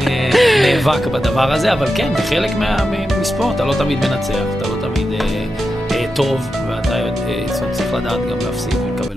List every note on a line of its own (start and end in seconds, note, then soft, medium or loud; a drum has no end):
0.00 0.90 F#1 loud
0.00 3.06 C#3 medium
0.00 0.61 F#3 medium
0.00 1.23 F#3 medium
0.00 3.06 A3 medium
0.00 0.31 C#4 medium
0.00 1.22 E4 medium
0.00 1.22 F#4 medium
0.00 1.22 A4 medium
0.00 closed hi-hat medium
0.32 0.92 C#4 medium
0.32 snare loud
0.32 closed hi-hat medium
0.63 1.23 F#3 medium
0.63 0.77 B4 loud
0.63 closed hi-hat medium
0.93 1.23 G1 loud
0.93 1.24 C#4 medium
0.93 1.25 B4 loud
0.93 closed hi-hat medium
1.23 1.83 A1 loud
1.23 3.09 E3 medium
1.23 1.85 A3 medium
1.23 3.09 E4 medium
1.23 3.09 A4 loud
1.23 1.56 C#5 loud
1.23 kick loud
1.23 closed hi-hat loud
1.54 2.15 E4 medium
1.54 1.87 E5 loud
1.54 closed hi-hat medium
1.85 2.75 A1 loud
1.85 2.46 A3 medium
1.85 2.18 D5 loud
1.85 closed hi-hat medium
2.15 2.78 E4 medium
2.15 2.74 E5 loud
2.15 snare loud
2.15 closed hi-hat medium
2.47 3.08 A3 medium
2.47 closed hi-hat medium
2.78 3.08 F#1 loud
2.78 3.09 E4 medium
2.78 3.08 E5 loud
2.78 kick loud
2.78 closed hi-hat medium
3.09 3.69 G1 loud
3.09 4.94 D3 medium
3.09 3.70 G3 medium
3.09 4.94 G3 medium
3.09 6.80 A3 medium
3.09 9.08 B3 medium
3.09 4.94 G4 medium
3.09 3.74 D5 loud
3.09 kick loud
3.09 closed hi-hat loud
3.40 4.01 D4 medium
3.40 closed hi-hat medium
3.71 4.61 G1 loud
3.71 4.31 G3 medium
3.71 3.86 C#5 loud
3.71 closed hi-hat medium
4.02 4.63 D4 medium
4.02 4.34 D5 loud
4.02 snare loud
4.02 closed hi-hat loud
4.32 4.94 G3 medium
4.32 4.66 B4 loud
4.32 closed hi-hat medium
4.64 4.94 G1 loud
4.64 4.95 D4 medium
4.64 5.58 A4 medium
4.64 closed hi-hat medium
4.95 5.55 A1 loud
4.95 6.82 C#3 medium
4.95 6.82 E3 medium
4.95 5.57 A3 medium
4.95 6.82 E4 medium
4.95 kick loud
4.95 closed hi-hat loud
5.27 5.88 E4 medium
5.27 closed hi-hat medium
5.58 6.48 A1 loud
5.58 6.20 A3 medium
5.58 5.91 A4 medium
5.58 closed hi-hat medium
5.89 6.52 E4 medium
5.89 6.53 E5 loud
5.89 snare loud
5.89 closed hi-hat medium
6.22 6.82 A3 medium
6.22 snare soft
6.22 closed hi-hat medium
6.53 6.85 A1 medium
6.53 6.84 E4 medium
6.53 6.86 E5 medium
6.53 closed hi-hat medium
6.84 7.43 B1 loud
6.84 8.69 C#3 medium
6.84 9.08 D3 medium
6.84 8.70 F#3 medium
6.84 7.46 B3 medium
6.84 8.70 F#4 medium
6.84 7.50 D5 loud
6.84 kick loud
6.84 closed hi-hat loud
7.16 7.77 F#4 medium
7.16 closed hi-hat medium
7.46 8.36 B1 loud
7.46 8.09 B3 medium
7.46 closed hi-hat medium
7.50 7.56 C#5 loud
7.54 7.61 D5 medium
7.62 7.79 C#5 loud
7.78 8.39 F#4 medium
7.78 7.94 D5 loud
7.78 snare loud
7.78 closed hi-hat medium
8.09 8.70 B3 medium
8.09 8.69 B4 medium
8.09 closed hi-hat medium
8.40 8.70 A1 medium
8.40 8.71 F#4 medium
8.40 closed hi-hat medium
8.71 9.08 B1 loud
8.71 9.08 E3 medium
8.71 9.08 G#3 medium
8.71 9.08 B3 medium
8.71 9.08 E4 medium
8.71 9.08 B4 medium
8.71 kick loud
8.71 closed hi-hat loud
9.03 9.08 G#4 medium
9.03 closed hi-hat medium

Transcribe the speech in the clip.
אה, נאבק בדבר הזה, אבל כן, זה חלק מספורט, אתה לא תמיד מנצח, אתה לא תמיד טוב, ואתה צריך לדעת גם להפסיד ולקבל